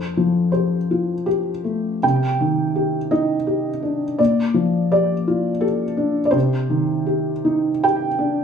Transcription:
0.00 1.98 F2 soft
0.00 0.50 C5 medium
0.17 0.76 F3 soft
0.52 1.12 G4 soft
0.52 1.26 C5 medium
0.91 1.50 F4 soft
1.26 2.02 G4 medium
1.64 2.03 A3 soft
2.03 4.16 C3 soft
2.03 3.12 G5 medium
2.41 2.98 D#3 soft
2.75 3.33 G4 soft
3.11 3.69 D#4 soft
3.11 4.19 D#5 medium
3.47 4.04 G4 soft
3.82 4.19 D4 soft
4.19 6.30 A#2 soft
4.19 4.90 D5 medium
4.54 5.12 F3 soft
4.92 5.49 G4 soft
4.92 5.63 D5 medium
5.28 5.84 F4 soft
5.61 6.19 G4 soft
5.61 6.27 A4 medium
5.97 6.34 D4 soft
6.25 6.33 D5 medium
6.31 8.43 C3 medium
6.31 7.83 C5 medium
6.70 7.30 D#3 soft
7.06 7.68 G4 soft
7.45 8.07 D#4 soft
7.84 8.43 G4 soft
7.84 8.43 G5 medium
8.19 8.43 D4 soft

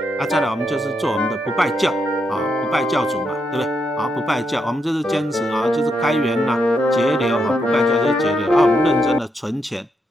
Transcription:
0.00 0.45 G2 medium
0.00 0.30 C5 medium
0.30 0.40 D4 medium
0.30 0.44 D5 medium
0.30 0.41 G5 medium
0.30 0.44 A#5 medium
0.59 1.31 A2 medium
0.59 1.01 D5 medium
1.03 1.18 C5 medium
1.16 1.26 D4 soft
1.16 1.48 D5 medium
1.16 1.27 F#5 medium
1.16 1.30 C6 medium
1.46 2.36 G2 medium
1.46 2.36 D4 medium
1.46 1.76 A#4 medium
1.46 2.31 G5 soft
1.46 2.37 A#5 medium
1.75 2.04 C5 medium
2.05 2.18 A#4 medium
2.35 3.24 C3 medium
2.35 3.27 D#4 soft
2.35 2.64 A4 medium
2.35 3.24 G5 medium
2.35 3.28 C6 soft
2.64 2.96 G4 medium
2.95 3.24 C5 medium
3.24 4.72 D3 soft
3.24 4.75 D4 soft
3.24 4.71 A4 medium
3.24 4.72 F#5 soft
3.24 4.75 A5 soft
5.04 5.17 G2 medium
5.04 5.17 G3 medium
5.04 5.17 G4 medium
5.04 5.12 G4 medium
5.04 6.74 A#4 medium
5.33 5.62 A2 medium
5.33 5.65 A3 medium
5.33 5.61 A4 medium
5.33 5.40 A4 medium
5.62 5.76 A#2 medium
5.62 5.75 A#3 medium
5.62 5.92 A#3 medium
5.62 5.69 A#4 medium
5.90 6.34 A#2 medium
5.90 6.33 A#3 medium
5.90 6.37 A#3 medium
5.90 6.34 A#4 medium
6.35 6.50 A2 medium
6.35 6.50 A3 medium
6.35 6.51 A4 medium
6.35 6.42 A4 medium
6.49 6.79 A#2 medium
6.49 6.77 A#3 medium
6.49 6.78 A#3 medium
6.49 6.79 A#4 medium
6.77 7.20 C3 medium
6.77 7.19 C4 medium
6.77 7.22 C4 medium
6.77 7.20 C4 medium
6.77 7.64 G4 medium
7.20 7.27 A#2 medium
7.20 7.36 A#3 medium
7.20 7.37 A#3 medium
7.20 7.36 A#4 medium
7.34 7.41 A2 medium
7.34 7.49 A3 medium
7.34 7.50 A4 medium
7.34 7.49 A4 medium
7.48 7.55 C3 medium
7.48 7.64 C4 medium
7.48 7.56 C4 medium
7.62 8.04 A#2 medium
7.62 8.04 A#3 medium
7.62 8.06 A#3 medium
7.62 8.47 A#4 medium
7.62 8.06 A#4 medium
8.04 8.11 D3 medium
8.04 8.21 D4 medium
8.04 8.11 D4 medium
8.04 8.22 D4 medium
8.19 8.32 D#3 medium
8.19 8.46 D#4 medium
8.19 8.48 D#4 medium
8.47 9.19 C2 medium
8.47 8.77 F4 loud
8.47 9.19 A4 medium
8.47 9.19 C5 medium
8.47 9.19 G5 medium
8.76 9.06 D#4 medium
9.04 9.19 D4 medium

